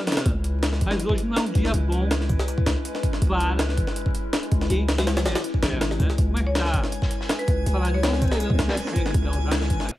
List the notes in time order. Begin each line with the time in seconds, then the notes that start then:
0.07 snare, closed hi-hat
0.12 snare, closed hi-hat
0.17 snare, closed hi-hat
0.26 C#2, kick, closed hi-hat
0.44 closed hi-hat
0.63 snare, closed hi-hat
0.73 snare
0.81 G#1, kick, closed hi-hat
0.91 snare
1.00 closed hi-hat
1.09 kick
1.18 closed hi-hat
1.37 snare, closed hi-hat
1.47 closed hi-hat
1.55 C#2, kick, closed hi-hat
1.65 snare
1.74 C#2, closed hi-hat
1.92 closed hi-hat
2.11 snare, closed hi-hat
2.21 snare
2.29 G#1, kick, closed hi-hat
2.39 snare
2.48 closed hi-hat
2.58 kick
2.66 C#2, snare, closed hi-hat
2.85 closed hi-hat
2.95 snare
3.03 kick, closed hi-hat
3.13 snare
3.22 C#2, kick, closed hi-hat
3.40 closed hi-hat
3.59 snare, closed hi-hat
3.69 snare
3.77 G#1, kick, closed hi-hat
3.87 snare
3.96 closed hi-hat
4.06 kick
4.15 closed hi-hat
4.33 snare, closed hi-hat
4.43 closed hi-hat
4.52 C#2, kick, closed hi-hat
4.61 snare
4.70 C#2, closed hi-hat
4.89 snare, closed hi-hat
4.98 snare, closed hi-hat
5.07 snare, closed hi-hat
5.17 snare, closed hi-hat
5.26 G#1, snare, closed hi-hat
5.35 snare, closed hi-hat
5.44 closed hi-hat
5.54 kick
5.63 G#1, snare, closed hi-hat
5.73 G#1
5.81 snare, closed hi-hat
5.91 snare
6.00 C#2, kick, closed hi-hat
6.10 snare
6.18 C#2 G#5 G#6, kick, closed hi-hat, shaker
6.37 closed hi-hat, shaker
6.47 C#5
6.55 snare, closed hi-hat
6.65 snare
6.74 G#1, kick, closed hi-hat, shaker
6.84 snare
6.92 closed hi-hat, shaker
7.02 kick, snare
7.11 closed hi-hat, shaker
7.21 snare
7.29 snare, closed hi-hat
7.39 B4, closed hi-hat
7.48 C#2 B4, kick, closed hi-hat, shaker
7.66 C#2, closed hi-hat, shaker
7.85 closed hi-hat, shaker
7.94 C#5
8.03 C#5, snare, closed hi-hat, shaker
8.13 snare
8.22 G#1, kick, closed hi-hat, shaker
8.32 snare
8.40 closed hi-hat, shaker
8.50 kick
8.59 C#2, snare, closed hi-hat
8.69 snare
8.77 closed hi-hat, shaker
8.87 snare
8.96 kick, closed hi-hat, shaker
9.06 snare
9.14 C#2, kick, closed hi-hat, shaker
9.33 closed hi-hat, shaker
9.51 snare, closed hi-hat
9.61 snare
9.70 G#1, kick, closed hi-hat, shaker
9.80 snare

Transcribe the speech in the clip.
andando. Mas hoje não é um dia bom para quem tem minério de ferro, né? Como é que está Falar nisso, vamos ver leilão do CSN então, já quem está aqui.